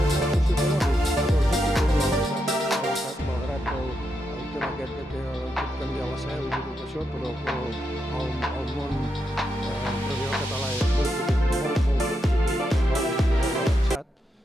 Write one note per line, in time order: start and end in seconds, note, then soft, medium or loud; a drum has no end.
0.00 0.19 D2 loud
0.00 3.15 D3 medium
0.00 1.27 F3 medium
0.00 1.27 A3 medium
0.00 0.18 F4 medium
0.00 1.27 F4 medium
0.00 0.18 A4 medium
0.00 1.27 A4 medium
0.00 0.18 C5 medium
0.00 0.18 C5 loud
0.10 open hi-hat medium
0.10 tambourine medium
0.21 0.55 D2 loud
0.21 0.34 F4 medium
0.21 0.34 A4 medium
0.21 0.34 D5 medium
0.21 tambourine soft
0.33 kick loud
0.33 tambourine soft
0.46 tambourine soft
0.57 0.79 D2 loud
0.57 0.70 F4 loud
0.57 0.70 A4 medium
0.57 0.70 D5 loud
0.57 open hi-hat loud
0.57 tambourine medium
0.70 tambourine soft
0.81 1.14 D2 loud
0.81 1.14 F4 medium
0.81 1.14 A4 medium
0.81 1.14 F5 loud
0.81 kick loud
0.81 clap loud
0.81 tambourine soft
0.94 tambourine soft
1.05 open hi-hat medium
1.05 tambourine medium
1.17 1.26 D2 loud
1.17 1.27 F4 loud
1.17 1.27 A4 medium
1.17 1.27 D5 loud
1.17 tambourine soft
1.29 1.50 G1 medium
1.29 3.17 G3 medium
1.29 3.17 A#3 medium
1.29 1.50 G4 medium
1.29 3.17 G4 medium
1.29 1.50 A#4 medium
1.29 3.17 A#4 medium
1.29 1.50 D5 medium
1.29 kick loud
1.29 tambourine soft
1.41 tambourine soft
1.52 1.86 G1 loud
1.52 1.85 G4 loud
1.52 1.85 A#4 medium
1.52 1.85 F5 loud
1.52 open hi-hat loud
1.52 tambourine medium
1.65 tambourine soft
1.76 kick loud
1.76 clap loud
1.76 tambourine soft
1.88 2.10 G1 loud
1.88 2.08 G4 medium
1.88 2.08 A#4 medium
1.88 2.08 C5 medium
1.88 tambourine soft
2.00 open hi-hat medium
2.00 tambourine medium
2.12 2.24 G1 loud
2.12 2.25 G4 medium
2.12 2.25 A#4 medium
2.12 2.24 D5 medium
2.12 2.25 D5 medium
2.12 tambourine soft
2.25 tambourine soft
2.37 tambourine soft
2.48 2.57 G4 loud
2.48 2.57 A#4 medium
2.48 2.57 E5 loud
2.48 open hi-hat loud
2.48 tambourine medium
2.60 2.72 G4 medium
2.60 2.72 A#4 medium
2.60 2.72 E5 medium
2.60 tambourine soft
2.72 clap loud
2.72 tambourine soft
2.83 2.96 G4 medium
2.83 2.96 A#4 medium
2.83 2.96 F5 medium
2.83 tambourine soft
2.95 open hi-hat medium
2.95 tambourine medium
3.08 tambourine soft
3.19 5.07 D2 medium
3.19 5.08 D3 medium
3.19 5.08 F3 medium
3.19 5.08 A3 medium
3.19 5.08 F4 medium
3.19 5.08 A4 medium
3.19 crash medium
3.19 tambourine soft
3.19 impact medium
3.44 tambourine medium
3.56 tambourine soft
3.67 clap loud
3.67 tambourine soft
3.91 tambourine medium
4.03 tambourine soft
4.15 tambourine soft
4.39 tambourine medium
4.51 tambourine soft
4.62 clap loud
4.62 tambourine soft
4.87 tambourine medium
4.98 tambourine soft
5.10 6.98 C2 medium
5.10 6.98 C3 medium
5.10 6.98 E3 medium
5.10 6.98 G3 medium
5.10 6.98 E4 medium
5.10 6.98 G4 medium
5.10 tambourine soft
5.34 tambourine medium
5.46 tambourine soft
5.57 clap loud
5.57 tambourine soft
5.82 tambourine medium
5.94 tambourine soft
6.05 tambourine soft
6.29 tambourine medium
6.41 tambourine soft
6.52 clap loud
6.52 tambourine soft
6.77 tambourine medium
6.89 tambourine soft
7.00 8.88 D2 medium
7.00 10.77 D3 medium
7.00 8.89 F3 medium
7.00 8.89 A3 medium
7.00 8.89 F4 medium
7.00 8.89 A4 medium
7.00 tambourine soft
7.00 riser medium
7.25 tambourine medium
7.37 tambourine soft
7.48 clap loud
7.48 tambourine soft
7.72 tambourine medium
7.84 tambourine soft
7.96 tambourine soft
8.20 tambourine medium
8.32 tambourine soft
8.43 clap loud
8.43 tambourine soft
8.67 tambourine medium
8.79 tambourine soft
8.90 10.79 G1 medium
8.90 10.79 G3 medium
8.90 10.79 A#3 medium
8.90 10.79 G4 medium
8.90 10.79 A#4 medium
8.90 tambourine soft
9.03 tambourine soft
9.15 tambourine medium
9.27 tambourine soft
9.38 clap loud
9.38 tambourine soft
9.51 tambourine soft
9.63 tambourine medium
9.75 tambourine soft
9.86 clap medium
9.86 tambourine soft
10.10 tambourine medium
10.22 tambourine soft
10.33 clap loud
10.33 tambourine soft
10.46 tambourine soft
10.58 tambourine medium
10.70 tambourine soft
10.81 11.02 D2 loud
10.81 12.70 D3 medium
10.81 12.70 F3 medium
10.81 12.70 A3 medium
10.81 11.02 F4 medium
10.81 12.70 F4 medium
10.81 11.02 A4 medium
10.81 12.70 A4 medium
10.81 11.02 D5 medium
10.81 kick loud
10.81 snare soft
10.81 riser medium
11.05 11.38 D2 medium
11.05 11.38 F4 loud
11.05 11.38 A4 medium
11.05 11.38 F5 loud
11.05 open hi-hat loud
11.29 kick loud
11.29 snare soft
11.41 11.62 D2 medium
11.41 11.61 F4 medium
11.41 11.61 A4 medium
11.41 11.61 C5 medium
11.52 open hi-hat medium
11.64 11.98 D2 loud
11.64 11.77 F4 medium
11.64 11.77 A4 medium
11.64 11.77 D5 medium
11.76 kick loud
11.76 snare medium
12.00 12.22 D2 loud
12.00 12.13 F4 medium
12.00 12.13 A4 medium
12.00 12.13 D5 loud
12.00 open hi-hat loud
12.24 12.57 D2 medium
12.24 12.57 F4 medium
12.24 12.57 A4 medium
12.24 12.57 F5 medium
12.24 kick loud
12.24 snare medium
12.48 open hi-hat medium
12.60 12.69 D2 medium
12.60 12.70 F4 medium
12.60 12.70 A4 medium
12.60 12.70 D5 loud
12.71 12.93 C2 loud
12.71 13.95 C3 medium
12.71 13.95 E3 medium
12.71 13.95 G3 medium
12.71 13.95 E4 medium
12.71 12.92 E4 medium
12.71 13.95 G4 medium
12.71 12.92 G4 medium
12.71 12.92 C5 medium
12.71 kick loud
12.71 snare medium
12.95 13.29 C2 medium
12.95 13.28 E4 loud
12.95 13.28 G4 medium
12.95 13.28 E5 loud
12.95 open hi-hat loud
13.19 kick loud
13.19 snare medium
13.31 13.53 C2 loud
13.31 13.51 E4 medium
13.31 13.51 G4 medium
13.31 13.51 A#4 medium
13.43 open hi-hat loud
13.55 13.88 C2 loud
13.55 13.67 E4 medium
13.55 13.67 G4 medium
13.55 13.67 C5 medium
13.67 kick loud
13.67 snare medium
13.90 13.95 C2 medium
13.90 13.95 E4 loud
13.90 13.95 G4 medium
13.90 13.95 C5 loud
13.90 open hi-hat loud